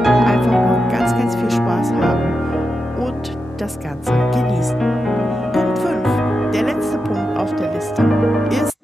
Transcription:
grand piano
0.05 B1 B2 G#4 D#5 G#5
0.18 A#3
0.30 F#3
0.42 A#3
0.52 F#3 F#4 D#5 F#5
0.65 A#3
0.77 F#3
0.89 A#3
1.00 A#2 F4 F5
1.14 A#3
1.26 F#3
1.40 A#3
1.51 A#2
1.65 G#3
1.77 D4
1.90 A#3
1.98 D#1 D#2 F#3 A#3 D#4 F5
2.02 F4 A#4
2.52 D#4 A#4 D#5
4.07 B1 B2 B3
4.20 D#5
4.32 F#4
4.44 D#5
4.57 D#4
4.69 D#5
4.80 A#3 F#4
4.94 D#5
5.05 F#3 G#3
5.19 D#5
5.31 F#4
5.43 D#5
5.54 F#3 D#4
5.67 D#5
5.80 F#4
5.92 D#5
6.05 G#1 G#2 B3
6.18 D#5
6.30 G#4
6.42 D#5
6.54 D#4
6.65 D#5
6.78 G#4
6.90 D#5
7.04 G#2
7.16 F5
7.28 G#4
7.39 D#5
7.51 D#4
7.63 D#5
7.74 G#4
7.87 D#5
7.98 G#1 G#2 A#3
8.11 D5
8.22 A#4
8.34 D5
8.46 D4
8.58 D5

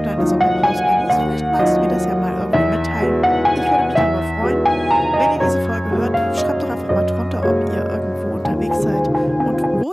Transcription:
upright piano
Already playing: D#2 D#5
0.18 F#3 D#4 F4
0.41 F#5
0.64 G#5
1.10 D#2 F#5
1.59 F#3 D#4 F4 D#5
2.53 E2 E5
3.00 G#3 B3 F#4
3.23 F#5
3.45 G#5
3.95 E2 E5
4.42 G#3 B3 F#4
4.65 G#5
4.90 A#5
5.14 D#5
5.40 F#2 C#5
5.91 G#3 A#3 F#4
6.14 F5
6.38 D#5
6.89 F#2 D#5
7.43 G#3 A#3 F#4 C#5
8.45 D#2 G#5
8.55 F4
8.70 C5 G#5
8.77 G#3
8.82 D#3
8.94 C5
9.05 D#3 F4
9.14 C5 G#5
9.27 D#3
9.40 C4 G#5
9.53 F4
9.63 C5 G#5
9.73 D#3 G#3

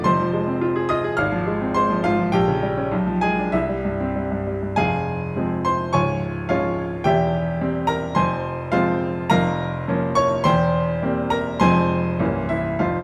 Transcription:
grand piano
0.04 F1 F2 C5 C6
0.20 F3
0.33 G#3
0.48 C4
0.61 F4
0.76 G#4
0.89 F4 D#5 D#6
1.04 G#4
1.17 G#1 F5 F6
1.32 F3
1.47 G#3
1.61 C4
1.74 G#3 C5 C6
1.90 F3
2.04 G#2 F4 F5
2.19 F3
2.32 A#1 G4 G5
2.48 C#3
2.63 G3
2.77 C#4
2.92 B1
3.06 F3
3.21 G#3 G#4 G#5
3.38 D4
3.52 C2 E4 E5
3.69 G3
3.85 G2
4.00 C4
4.16 G3
4.32 G2
4.47 G3
4.63 G2
4.76 F1 F2 G#4 F5 G#5
5.36 F3 G#3 C4
5.65 C5 C6
5.93 C#1 C#2 C#5 G#5 C#6
6.49 F3 G#3 C#4 F4 C#5 F5
7.04 E1 E2 G4 E5 G5
7.61 G3 C4
7.87 A#4 A#5
8.15 F1 F2 C5 G#5 C6
8.72 F3 G#3 C4 F4 C5 F5
9.30 F1 F2 A#4 F5 A#5
9.88 F3 A#3 C#4
10.15 C#5 C#6
10.44 E1 E2 C5 G5 C6
11.02 G3 A#3 C4
11.30 A#4 A#5
11.60 F1 F2 F3 G#3 C4 C5 G#5 C6
12.19 C1 C2 E3 A#3 C#4
12.49 E4 E5
12.79 F1 F2 F4 C5 F5

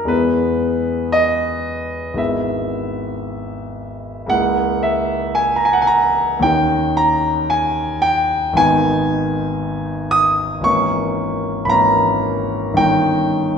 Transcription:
grand piano
Already playing: A#4
0.05 E2 G#3 B3 B4
0.09 E4
1.12 D#5
2.13 G#1 G#3 B3
2.18 E4 E5
4.26 C#2 G#3 A#3 E4 F#5
4.83 E5
5.35 G#5
5.56 A#5
5.65 G#5
5.73 F#5
5.82 G#5
5.87 A#5
6.39 D#2 D#3 C#4 D#4 G5
6.97 A#5
7.50 G#5
8.02 G5
8.53 G#1 D#3 B3 G#5
8.57 D#4
10.11 D#6
10.61 G#1 E3 A#3 C#6
10.65 C#4
11.65 G#1 E3 B5
11.69 A#3 C#4 A#5
12.73 G1 D#3 C#4 D#4 G5

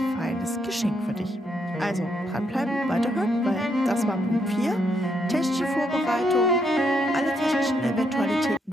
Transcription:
cello
Already playing: C4
0.22 A#3
0.82 G#3
1.14 F#3
1.44 F3
1.74 D#3
1.90 F#3
2.05 F3
2.22 F#3
2.36 G#3
2.52 A#3
2.66 C#4
2.82 C4
2.95 A#3
3.12 G#3
3.27 A#3
3.43 C4
3.57 D4
3.72 C4
3.85 A#3
4.01 G#3
4.14 F#3
4.30 A#3
4.43 G#3
4.73 F#3
5.03 F3
5.31 C4
5.61 C#4
5.90 D#4
6.06 F4
6.19 F#4
6.49 F4
6.64 D#4
6.77 C#4
7.08 F4
7.24 C#4
7.37 D#4
7.53 C#4
7.66 C4
7.83 A#3
7.97 C4
8.13 C#4
8.27 D#4
8.44 C#4

